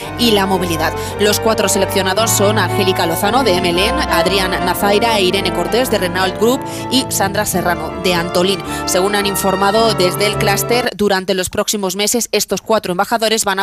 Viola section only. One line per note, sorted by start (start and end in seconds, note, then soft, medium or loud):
0.05 0.40 D#4 medium
0.40 0.58 G4 medium
0.58 0.93 C5 medium
0.93 1.00 A4 medium
1.11 1.63 A#4 medium
1.63 1.98 A4 medium
1.98 2.16 G4 medium
2.16 2.50 F#4 medium
2.51 2.68 E4 medium
2.68 2.86 F#4 medium
3.20 3.69 A4 medium
3.73 4.08 C5 medium
4.08 4.25 E5 medium
4.26 4.61 D5 medium
4.61 4.78 C5 medium
4.78 5.30 A#4 medium
5.31 5.66 A4 medium
5.67 5.85 G4 medium
5.85 6.22 F4 medium
6.22 6.40 D4 medium
6.41 6.96 C#4 medium
7.91 8.05 D3 medium
7.91 8.05 A3 medium
8.48 8.62 D3 medium
8.48 8.62 A3 medium
9.04 9.18 E3 medium
9.04 9.18 G3 medium
9.61 9.74 E3 medium
9.61 9.74 G3 medium
10.16 10.30 E3 medium
10.16 10.30 G3 medium
10.72 10.85 E3 medium
10.72 10.85 G3 medium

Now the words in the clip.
y la movilidad. Los cuatro seleccionados son Angélica Lozano de MLN, Adrián Nazaira e Irene Cortés de Renault Group y Sandra Serrano de Antolín. Según han informado desde el clúster, durante los próximos meses estos cuatro embajadores van a